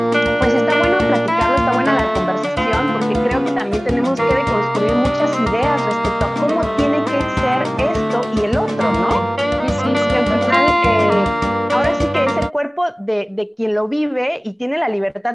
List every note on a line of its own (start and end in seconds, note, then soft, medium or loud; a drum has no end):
0.00 0.33 A#2 medium
0.00 0.39 A#2 medium
0.00 0.11 F3 medium
0.00 0.12 D4 medium
0.00 0.11 A4 medium
0.00 0.12 D5 medium
0.00 0.12 F5 medium
0.00 0.12 A#5 medium
0.12 0.40 F3 medium
0.12 0.40 A3 medium
0.12 0.40 D4 medium
0.12 0.67 D4 medium
0.12 cross-stick medium
0.12 ride soft
0.26 0.41 D5 medium
0.26 0.40 F5 medium
0.26 0.40 A#5 medium
0.26 kick medium
0.26 ride soft
0.42 0.97 F2 soft
0.42 0.91 A#2 loud
0.42 0.55 A4 soft
0.42 0.55 D5 soft
0.42 0.56 F5 medium
0.42 0.55 A#5 soft
0.42 kick medium
0.42 cross-stick medium
0.42 ride soft
0.56 0.96 F3 medium
0.56 0.96 A3 medium
0.56 0.96 D4 medium
0.56 0.69 D5 soft
0.56 0.70 F5 soft
0.56 0.70 A#5 soft
0.69 1.25 D4 medium
0.69 0.83 A4 soft
0.69 0.84 D5 soft
0.69 0.83 F5 medium
0.69 0.82 A#5 soft
0.69 cross-stick medium
0.69 ride soft
0.83 0.99 D5 medium
0.83 0.98 F5 medium
0.83 0.98 A#5 medium
0.83 kick medium
0.83 ride soft
0.99 1.24 A#2 medium
0.99 1.55 A#2 medium
0.99 1.17 F3 medium
0.99 1.17 A3 medium
0.99 1.17 D4 medium
0.99 1.13 A4 medium
0.99 1.13 D5 medium
0.99 1.13 F5 medium
0.99 1.13 A#5 medium
0.99 kick medium
0.99 ride soft
1.14 1.27 F5 soft
1.14 1.27 A#5 soft
1.14 cross-stick medium
1.28 1.55 F3 soft
1.28 1.55 A3 medium
1.28 1.56 D4 medium
1.28 1.82 F4 loud
1.28 ride soft
1.41 1.71 D5 soft
1.41 1.70 F5 medium
1.41 1.70 A#5 medium
1.41 kick medium
1.41 cross-stick medium
1.41 ride soft
1.57 2.12 F2 medium
1.57 1.82 A#2 medium
1.57 kick medium
1.57 ride soft
1.72 1.96 F3 soft
1.72 1.97 A3 medium
1.72 1.97 D4 medium
1.72 1.84 D5 soft
1.72 1.85 F5 soft
1.72 1.85 A#5 soft
1.72 cross-stick medium
1.85 1.98 C#3 medium
1.85 2.40 A3 medium
1.85 1.99 A4 medium
1.85 1.99 D5 medium
1.85 1.98 F5 medium
1.85 1.97 A#5 medium
1.85 ride soft
1.98 2.39 A3 medium
1.98 2.39 C4 medium
1.98 2.39 F4 medium
1.98 2.14 D5 soft
1.98 2.14 F5 soft
1.98 2.13 A#5 soft
1.98 kick medium
1.98 ride soft
2.15 2.70 D3 soft
2.15 2.65 D3 medium
2.15 2.42 D4 medium
2.15 2.42 A4 medium
2.15 2.43 C5 medium
2.15 2.43 F5 medium
2.15 kick medium
2.15 cross-stick medium
2.15 ride soft
2.43 2.56 D4 medium
2.43 muted cavaquinho stroke soft
2.43 cross-stick medium
2.43 ride soft
2.56 2.82 A3 medium
2.56 2.82 C4 medium
2.56 2.98 C4 medium
2.56 2.82 F4 medium
2.56 2.72 A4 medium
2.56 2.71 C5 medium
2.56 2.71 F5 medium
2.56 kick medium
2.56 ride soft
2.73 3.28 A2 soft
2.73 3.22 D3 medium
2.73 2.86 D4 soft
2.73 2.87 A4 soft
2.73 2.87 C5 soft
2.73 2.87 F5 medium
2.73 kick medium
2.73 cross-stick medium
2.73 ride soft
2.88 3.12 A3 medium
2.88 3.12 C4 medium
2.88 3.12 F4 medium
2.88 3.01 A4 soft
2.88 3.01 C5 soft
2.88 3.01 F5 soft
3.01 3.86 B3 medium
3.01 3.15 D4 soft
3.01 3.15 A4 soft
3.01 3.14 C5 soft
3.01 3.14 F5 soft
3.01 cross-stick medium
3.01 ride soft
3.14 3.69 G3 medium
3.14 3.69 B3 medium
3.14 3.69 F4 medium
3.14 3.30 A4 medium
3.14 3.29 C5 medium
3.14 3.29 F5 medium
3.14 kick medium
3.14 ride soft
3.30 3.86 C#3 medium
3.30 3.56 C#3 medium
3.30 3.44 F4 medium
3.30 3.44 B4 medium
3.30 3.45 C#5 medium
3.30 3.44 F5 medium
3.30 kick medium
3.30 ride soft
3.45 3.57 B4 soft
3.45 3.58 C#5 soft
3.45 3.58 F5 soft
3.45 cross-stick medium
3.58 muted cavaquinho stroke soft
3.58 ride soft
3.71 4.12 G3 medium
3.71 4.12 B3 medium
3.71 4.12 F4 medium
3.71 4.02 B4 medium
3.71 4.01 C#5 medium
3.71 4.01 F5 medium
3.71 kick medium
3.71 cross-stick medium
3.71 ride soft
3.88 4.44 G#2 medium
3.88 4.01 C#3 medium
3.88 kick medium
3.88 ride soft
4.03 4.17 F3 medium
4.03 4.16 B4 soft
4.03 4.16 C#5 soft
4.03 4.17 F5 soft
4.03 cross-stick medium
4.16 4.31 D#3 medium
4.16 4.34 G3 medium
4.16 4.79 A#3 medium
4.16 4.34 B3 medium
4.16 4.30 F4 medium
4.16 4.35 F4 medium
4.16 4.31 B4 medium
4.16 4.30 C#5 medium
4.16 4.29 F5 medium
4.16 ride soft
4.29 4.44 C#3 medium
4.29 4.45 B4 soft
4.29 4.45 C#5 soft
4.29 4.45 F5 soft
4.29 kick medium
4.29 ride soft
4.46 5.02 C3 soft
4.46 4.96 C3 medium
4.46 4.64 G3 medium
4.46 4.64 A#3 medium
4.46 4.73 D#4 medium
4.46 4.64 D#4 medium
4.46 4.74 A#4 medium
4.46 4.74 C5 medium
4.46 4.74 D#5 medium
4.46 kick medium
4.46 cross-stick medium
4.46 ride soft
4.74 5.02 G3 medium
4.74 5.02 A#3 medium
4.74 5.35 D4 medium
4.74 5.03 D#4 medium
4.74 muted cavaquinho stroke soft
4.74 cross-stick medium
4.74 ride soft
4.88 5.04 A#4 medium
4.88 5.03 C5 medium
4.88 5.03 D#5 medium
4.88 kick medium
4.88 ride soft
5.04 5.60 G2 medium
5.04 5.54 C3 medium
5.04 5.18 D#4 soft
5.04 5.18 A#4 soft
5.04 5.19 C5 soft
5.04 5.19 D#5 soft
5.04 kick medium
5.04 cross-stick medium
5.04 ride soft
5.19 5.58 G3 medium
5.19 5.58 A#3 medium
5.19 5.59 D#4 medium
5.19 5.32 A#4 soft
5.19 5.32 C5 soft
5.19 5.33 D#5 soft
5.32 5.46 C4 medium
5.32 5.46 D#4 soft
5.32 5.47 A#4 soft
5.32 5.46 C5 soft
5.32 5.45 D#5 soft
5.32 cross-stick medium
5.32 ride soft
5.46 6.50 A#3 medium
5.46 5.61 A#4 medium
5.46 5.61 C5 medium
5.46 5.60 D#5 medium
5.46 kick medium
5.46 ride medium
5.62 6.18 C3 medium
5.62 5.88 C3 medium
5.62 5.87 G3 medium
5.62 5.87 A#3 medium
5.62 5.76 D#4 medium
5.62 5.87 D#4 medium
5.62 5.76 A#4 medium
5.62 5.76 C5 medium
5.62 5.76 D#5 medium
5.62 kick medium
5.62 ride soft
5.77 5.90 A#4 soft
5.77 5.90 C5 soft
5.77 5.90 D#5 medium
5.77 cross-stick medium
5.90 6.30 G3 medium
5.90 6.30 A#3 soft
5.90 6.30 D#4 medium
5.90 muted cavaquinho stroke soft
5.90 ride soft
6.03 6.34 A#4 soft
6.03 6.33 C5 medium
6.03 6.33 D#5 medium
6.03 kick medium
6.03 cross-stick medium
6.03 ride soft
6.21 6.76 G2 medium
6.21 6.45 C3 medium
6.21 kick medium
6.21 ride soft
6.35 6.60 G3 medium
6.35 6.60 A#3 medium
6.35 6.60 D#4 medium
6.35 6.48 A#4 soft
6.35 6.48 C5 soft
6.35 6.49 D#5 soft
6.35 cross-stick medium
6.48 6.58 A3 medium
6.48 6.62 C4 medium
6.48 6.62 D#4 medium
6.48 6.63 A#4 medium
6.48 6.62 C5 medium
6.48 6.61 D#5 medium
6.48 ride soft
6.57 6.65 A#3 medium
6.62 7.02 G3 medium
6.62 7.08 A3 medium
6.62 7.03 C4 medium
6.62 7.03 D#4 medium
6.62 6.77 A#4 soft
6.62 6.77 C5 soft
6.62 6.76 D#5 soft
6.62 kick medium
6.62 ride soft
6.77 7.28 A2 medium
6.77 7.34 A2 medium
6.77 7.04 G4 medium
6.77 7.05 C5 medium
6.77 7.05 D#5 medium
6.77 7.05 A5 medium
6.77 kick medium
6.77 cross-stick medium
6.77 ride soft
7.06 7.46 G3 medium
7.06 7.66 C4 medium
7.06 7.46 C4 medium
7.06 7.47 D#4 medium
7.06 muted cavaquinho stroke soft
7.06 cross-stick medium
7.06 ride soft
7.19 7.35 C5 soft
7.19 7.35 D#5 medium
7.19 7.34 A5 medium
7.19 kick medium
7.19 ride soft
7.36 7.92 A2 medium
7.36 7.86 C3 medium
7.36 7.50 G4 soft
7.36 7.50 C5 soft
7.36 7.50 D#5 soft
7.36 7.50 A5 medium
7.36 kick medium
7.36 cross-stick medium
7.36 ride soft
7.51 7.91 G3 medium
7.51 7.91 C4 medium
7.51 7.91 D#4 medium
7.51 7.63 C5 soft
7.51 7.64 D#5 soft
7.51 7.64 A5 soft
7.63 7.78 A#3 medium
7.63 7.78 G4 soft
7.63 7.78 C5 soft
7.63 7.77 D#5 soft
7.63 7.76 A5 soft
7.63 cross-stick medium
7.63 ride soft
7.77 8.49 A3 medium
7.77 7.93 C5 medium
7.77 7.93 D#5 medium
7.77 7.92 A5 medium
7.77 kick medium
7.77 ride soft
7.93 8.50 D3 medium
7.93 8.19 D3 medium
7.93 8.19 A3 medium
7.93 8.19 C4 medium
7.93 8.07 F#4 medium
7.93 8.19 F#4 medium
7.93 8.08 A4 medium
7.93 8.08 C5 medium
7.93 8.07 D5 medium
7.93 kick medium
7.93 ride soft
8.09 8.20 A4 soft
8.09 8.21 C5 soft
8.09 8.21 D5 soft
8.09 cross-stick medium
8.21 8.51 A3 soft
8.21 8.51 C4 medium
8.21 8.51 F#4 medium
8.21 muted cavaquinho stroke soft
8.21 ride soft
8.35 8.66 A4 medium
8.35 8.65 C5 medium
8.35 8.64 D5 medium
8.35 kick medium
8.35 cross-stick medium
8.35 ride soft
8.53 9.08 A2 medium
8.53 8.77 D3 medium
8.53 kick medium
8.53 ride soft
8.67 8.92 A3 medium
8.67 8.92 C4 medium
8.67 8.92 F#4 medium
8.67 8.79 A4 soft
8.67 8.79 C5 soft
8.67 8.80 D5 soft
8.67 cross-stick medium
8.79 8.93 A2 medium
8.79 9.35 A#3 medium
8.79 8.93 F#4 medium
8.79 8.94 A4 medium
8.79 8.93 C5 medium
8.79 8.92 D5 medium
8.79 ride soft
8.93 9.34 F3 medium
8.93 9.34 A#3 medium
8.93 9.35 D4 medium
8.93 9.09 A4 soft
8.93 9.08 D5 soft
8.93 kick medium
8.93 ride soft
9.09 9.60 G2 medium
9.09 9.66 G2 medium
9.09 9.37 G4 medium
9.09 9.38 A#4 medium
9.09 9.38 D5 medium
9.09 9.38 F5 medium
9.09 kick medium
9.09 cross-stick medium
9.09 ride soft
9.38 9.78 F3 medium
9.38 9.78 A#3 medium
9.38 9.61 D4 medium
9.38 9.79 D4 medium
9.38 muted cavaquinho stroke soft
9.38 cross-stick medium
9.38 ride soft
9.51 9.67 A#4 medium
9.51 9.67 D5 medium
9.51 9.66 F5 medium
9.51 kick medium
9.51 ride soft
9.59 9.70 D#4 medium
9.67 10.18 G2 medium
9.67 10.24 D3 medium
9.67 9.80 D4 medium
9.67 9.81 G4 soft
9.67 9.82 A#4 soft
9.67 9.82 D5 medium
9.67 9.81 F5 medium
9.67 kick medium
9.67 cross-stick medium
9.67 ride soft
9.79 9.89 C4 medium
9.79 9.96 F5 soft
9.84 10.22 F3 medium
9.84 10.22 A#3 medium
9.84 10.22 D4 medium
9.84 9.95 A#4 soft
9.84 9.96 D5 soft
9.88 9.94 D4 medium
9.95 10.50 D4 medium
9.95 10.10 G4 soft
9.95 10.10 A#4 soft
9.95 10.09 D5 soft
9.95 10.08 F5 soft
9.95 cross-stick medium
9.95 ride soft
10.09 10.25 A#4 medium
10.09 10.24 D5 medium
10.09 10.24 F5 medium
10.09 kick medium
10.09 ride medium
10.26 10.51 G2 medium
10.26 10.82 G2 medium
10.26 10.51 F3 medium
10.26 10.51 A#3 medium
10.26 10.51 D4 medium
10.26 10.39 G4 medium
10.26 10.40 A#4 medium
10.26 10.40 D5 medium
10.26 10.40 F5 medium
10.26 kick medium
10.26 ride soft
10.41 10.53 A#4 soft
10.41 10.54 D5 soft
10.41 10.54 F5 soft
10.41 cross-stick medium
10.52 10.82 F3 medium
10.52 10.82 A#3 medium
10.52 10.82 D4 medium
10.52 11.12 F4 loud
10.52 muted cavaquinho stroke soft
10.52 ride soft
10.67 10.97 A#4 soft
10.67 10.97 D5 medium
10.67 10.96 F5 medium
10.67 kick medium
10.67 cross-stick medium
10.67 ride soft
10.84 11.09 G2 medium
10.84 11.39 D3 medium
10.84 kick medium
10.84 ride medium
10.98 11.24 F3 medium
10.98 11.24 A#3 medium
10.98 11.24 D4 medium
10.98 11.11 A#4 soft
10.98 11.12 D5 soft
10.98 11.12 F5 soft
10.98 cross-stick medium
11.10 11.25 G3 medium
11.10 11.69 A#3 medium
11.10 11.26 G4 medium
11.10 11.26 A#4 medium
11.10 11.25 D5 medium
11.10 11.24 F5 medium
11.10 ride soft
11.25 11.37 F3 medium
11.25 11.37 A#3 medium
11.25 11.37 D4 medium
11.25 11.41 A#4 soft
11.25 11.40 D5 soft
11.25 11.40 F5 soft
11.25 kick medium
11.25 ride soft
11.41 11.91 G2 medium
11.41 11.98 G2 medium
11.41 11.67 F3 medium
11.41 11.67 A#3 medium
11.41 11.67 D4 medium
11.41 11.69 G4 medium
11.41 11.69 A#4 medium
11.41 11.69 D5 medium
11.41 11.70 F5 medium
11.41 kick medium
11.41 cross-stick medium
11.41 ride soft
11.70 11.98 F3 medium
11.70 11.99 A#3 soft
11.70 12.11 D4 medium
11.70 11.99 D4 medium
11.70 cross-stick medium
11.70 ride soft
11.83 11.99 A#4 soft
11.83 11.98 D5 medium
11.83 11.98 F5 medium
11.83 kick medium
11.83 ride soft
12.00 12.49 G2 medium
12.00 12.51 D3 medium
12.00 12.13 G4 soft
12.00 12.14 A#4 soft
12.00 12.14 D5 soft
12.00 12.13 F5 soft
12.00 kick medium
12.00 cross-stick medium
12.00 ride soft
12.14 12.51 F3 medium
12.14 12.51 A#3 medium
12.14 12.26 C4 medium
12.14 12.51 D4 medium
12.14 12.27 A#4 soft
12.14 12.27 D5 soft
12.14 12.28 F5 soft
12.26 12.51 A#3 medium
12.26 12.41 G4 soft
12.26 12.42 A#4 soft
12.26 12.41 D5 soft
12.26 12.40 F5 soft
12.26 cross-stick medium
12.26 ride soft
12.41 12.51 A#4 medium
12.41 12.51 D5 medium
12.41 12.51 F5 medium
12.41 kick medium
12.41 ride soft